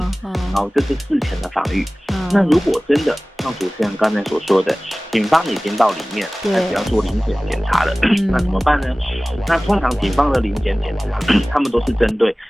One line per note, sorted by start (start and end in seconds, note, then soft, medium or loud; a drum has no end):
0.13 closed hi-hat medium
0.35 kick loud
0.35 snare soft
0.56 closed hi-hat medium
0.78 kick medium
0.78 snare medium
1.00 closed hi-hat medium
1.22 kick medium
1.22 snare medium
1.43 closed hi-hat medium
1.65 kick loud
1.65 snare medium
1.87 closed hi-hat medium
2.09 kick loud
2.09 snare medium
2.30 closed hi-hat medium
2.52 kick medium
2.52 snare medium
2.74 closed hi-hat medium
2.96 kick loud
2.96 snare medium
3.17 closed hi-hat medium
3.39 kick medium
3.39 snare medium
3.61 snare medium
3.61 closed hi-hat medium
3.83 kick loud
3.83 snare medium
4.04 snare medium
4.04 closed hi-hat medium
4.26 kick loud
4.26 snare medium
4.48 snare medium
4.48 closed hi-hat medium
4.69 kick loud
4.69 snare medium
4.91 snare medium
4.91 closed hi-hat medium
5.13 kick loud
5.13 snare medium
5.24 snare medium
5.35 snare loud
5.35 closed hi-hat medium
5.46 snare medium
5.56 kick loud
5.56 snare loud
5.67 snare medium
5.78 snare loud
5.78 closed hi-hat medium
5.89 snare medium
6.00 kick loud
6.00 snare loud
6.11 snare medium
6.22 snare loud
6.22 closed hi-hat medium
6.33 snare loud
6.43 snare medium
6.54 snare medium
6.76 snare medium
6.87 7.72 G#1 loud
6.87 kick loud
6.87 closed hi-hat medium
6.87 crash loud
7.09 kick loud
7.09 closed hi-hat medium
7.52 closed hi-hat medium
7.74 8.05 A#1 loud
7.74 snare loud
7.74 clap medium
7.74 closed hi-hat medium
7.96 closed hi-hat medium
8.17 closed hi-hat medium
8.28 8.70 G#1 loud
8.39 kick medium
8.39 closed hi-hat medium
8.61 kick loud
8.61 closed hi-hat medium
8.72 9.35 B1 loud
8.83 kick loud
8.83 closed hi-hat medium
9.26 closed hi-hat medium
9.37 9.79 G#1 medium
9.48 snare loud
9.48 clap medium
9.48 closed hi-hat medium
9.69 closed hi-hat medium
9.81 9.90 G#1 loud
9.91 10.33 G#1 medium
9.91 closed hi-hat medium
10.02 snare soft
10.13 closed hi-hat medium
10.35 11.20 G#1 loud
10.35 kick loud
10.35 closed hi-hat medium
10.56 kick loud
10.56 closed hi-hat medium
11.00 closed hi-hat soft
11.22 11.53 A#1 loud
11.22 snare loud
11.22 clap loud
11.22 closed hi-hat medium
11.43 closed hi-hat medium
11.65 closed hi-hat medium
11.76 12.11 G#1 loud
11.87 kick medium
11.87 closed hi-hat medium